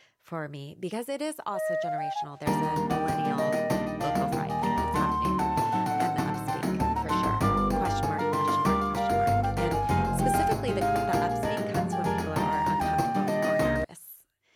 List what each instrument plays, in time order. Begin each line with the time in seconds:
1.53 flute D#5
1.84 flute F5
1.98 flute G5
2.15 flute G#5
2.46 upright bass D#2, nylon-string guitar D#3 G3 A#3 D4, cavaquinho D4 G4 D5 D#5, flute A#5, pandeiro
2.62 cavaquinho G4 D5 D#5, pandeiro
2.76 nylon-string guitar G3 A#3 D4, muted cavaquinho stroke, pandeiro
2.89 upright bass D#2, cavaquinho G4 D5 D#5, flute G5, pandeiro
3.08 nylon-string guitar A#2, upright bass D#3, pandeiro
3.24 nylon-string guitar G3 A#3 D4, cavaquinho G4 D5 D#5, pandeiro
3.38 cavaquinho D4 G4 D5 D#5, flute D#5, pandeiro
3.53 cavaquinho G4 D5 D#5, pandeiro
3.70 upright bass A#1, nylon-string guitar D#3 G3 A#3 D4, cavaquinho D4 G4 D5 D#5, pandeiro
3.86 cavaquinho G4 D5 D#5, pandeiro
3.99 cavaquinho D4 G4 D5 D#5, flute F5, pandeiro
4.14 upright bass D#2, nylon-string guitar G3 A#3 D4, muted cavaquinho stroke, pandeiro
4.32 upright bass D#2, nylon-string guitar A#2, flute G5, pandeiro
4.49 cavaquinho G4 D5 D#5, flute G#5, pandeiro
4.62 nylon-string guitar G3 A#3 D4, cavaquinho D4 G4 D5 D#5, flute A#5, pandeiro
4.76 upright bass D#2, cavaquinho G4 D5 D#5, pandeiro
4.94 upright bass D2, nylon-string guitar D3 F#3 C4 D#4, cavaquinho D4 A4 C5 F#5, flute C6, pandeiro
5.09 cavaquinho A4 C5 F#5, pandeiro
5.24 nylon-string guitar F#3 C4 D#4, muted cavaquinho stroke, pandeiro
5.38 upright bass D2, cavaquinho A4 C5 F#5, flute A5, pandeiro
5.56 nylon-string guitar A2, upright bass D3, pandeiro
5.72 nylon-string guitar F#3 C4 D#4, cavaquinho A4 C5 F#5, pandeiro
5.86 cavaquinho D4 A4 C5 F#5, flute F#5, pandeiro
6.00 cavaquinho A4 C5 F#5, pandeiro
6.17 upright bass A1, nylon-string guitar D3 F#3 C4 D#4, cavaquinho D4 A4 C5 F#5, pandeiro
6.34 cavaquinho A4 C5 F#5, pandeiro
6.47 cavaquinho D4 A4 C5 F#5, flute G5, pandeiro
6.62 upright bass D2, nylon-string guitar F#3 C4 D#4, muted cavaquinho stroke, pandeiro
6.79 upright bass D2, nylon-string guitar A2, flute A5, pandeiro
6.96 cavaquinho A4 C5 F#5, flute A#5, pandeiro
7.08 nylon-string guitar F#3 C4 D#4, cavaquinho D4 A4 C5 F#5, flute C6, pandeiro
7.23 upright bass G#1, cavaquinho A4 C5 F#5, pandeiro
7.41 upright bass G1, nylon-string guitar G3 D4 F4 A#4, cavaquinho G4 A#4 D5 F5, flute D6, pandeiro
7.57 cavaquinho A#4 D5 F5, pandeiro
7.70 nylon-string guitar D4 F4 A#4, flute G5, muted cavaquinho stroke, pandeiro
7.85 upright bass G1, cavaquinho A#4 D5 F5, pandeiro
8.03 upright bass G2, nylon-string guitar D3, flute G#5, pandeiro
8.18 nylon-string guitar D4 F4 A#4, cavaquinho A#4 D5 F5, flute A#5, pandeiro
8.32 cavaquinho G4 A#4 D5 F5, flute C6, pandeiro
8.48 cavaquinho A#4 D5 F5, pandeiro
8.65 upright bass D2, nylon-string guitar G3 D4 F4 A#4, cavaquinho G4 A#4 D5 F5, flute D6, pandeiro
8.81 cavaquinho A#4 D5 F5, pandeiro
8.95 cavaquinho G4 A#4 D5 F5, flute F5, pandeiro
9.09 upright bass G1, nylon-string guitar D4 F4 A#4, muted cavaquinho stroke, pandeiro
9.27 upright bass G1, nylon-string guitar D3, pandeiro
9.43 cavaquinho A#4 D5 F5, flute G5, pandeiro
9.57 nylon-string guitar D4 F4 A#4, cavaquinho G4 A#4 D5 F5, pandeiro
9.71 upright bass G1, cavaquinho A#4 D5 F5, flute G#5, pandeiro
9.89 upright bass F1, nylon-string guitar F3 G#3 D#4 G4, cavaquinho D#4 G#4 C5 F5, pandeiro
10.05 cavaquinho C5 F5, pandeiro
10.19 nylon-string guitar G#3 D#4 G4, flute G5, muted cavaquinho stroke, pandeiro
10.34 upright bass F1, cavaquinho G#4 C5 F5, pandeiro
10.51 upright bass G#1, nylon-string guitar C3, pandeiro
10.68 nylon-string guitar G#3 D#4 G4, cavaquinho G#4 C5 F5, pandeiro
10.81 cavaquinho D#4 G#4 C5 F5, flute F5, pandeiro
10.96 cavaquinho G#4 C5 F5, pandeiro
11.13 upright bass A#1, nylon-string guitar A#2 G#3 D4 G4, cavaquinho D4 A#4 D5 G#5, pandeiro
11.29 cavaquinho A#4 D5 G#5, pandeiro
11.43 upright bass G#2, cavaquinho D4 A#4 D5 G#5, flute D#5, pandeiro
11.57 nylon-string guitar G#3 D4 G4, muted cavaquinho stroke, pandeiro
11.74 upright bass G2, nylon-string guitar F3, flute F5, pandeiro
11.90 cavaquinho A#4 D5 G#5, flute G5, pandeiro
12.04 upright bass F2, nylon-string guitar G#3 D4 G4, cavaquinho D4 A#4 D5 G#5, flute G#5, pandeiro
12.18 cavaquinho A#4 D5 G#5, pandeiro
12.36 upright bass D#2, nylon-string guitar D#3 G3 D4 F4, cavaquinho D4 G4 D5 D#5, flute A#5, pandeiro
12.53 cavaquinho G4 D5 D#5, pandeiro
12.66 nylon-string guitar G3 D4 F4, muted cavaquinho stroke, pandeiro
12.80 upright bass D#2, cavaquinho G4 D5 D#5, flute G5, pandeiro
12.98 nylon-string guitar A#2, upright bass D#3, pandeiro
13.14 nylon-string guitar G3 D4 F4, cavaquinho G4 D5 D#5, pandeiro
13.28 cavaquinho D4 G4 D5 D#5, flute D#5, pandeiro
13.42 cavaquinho G4 D5 D#5, pandeiro
13.59 upright bass C2, nylon-string guitar C3 D#3 A#3 D4, cavaquinho D#4 A#4 C5 D#5, pandeiro
13.76 cavaquinho A#4 C5 D#5, pandeiro